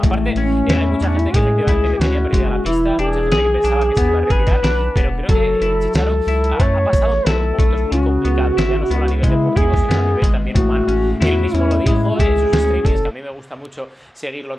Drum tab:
HH |x-x-x-xxx-x-x-x-|x-x-x-xxx-xxx-x-|x-x-x-xxx-x-x-x-|x-x-x-xxx-x-x-x-|
SD |----o------oo---|----o------oo---|----o------oo---|----o------oo---|
BD |o-------o-o---o-|--------o-oo--o-|o-------o-o---o-|--------o-oo--o-|

HH |x-x-x-xxx-x-x-x-|
SD |----o------oo---|
BD |o-------o-o---o-|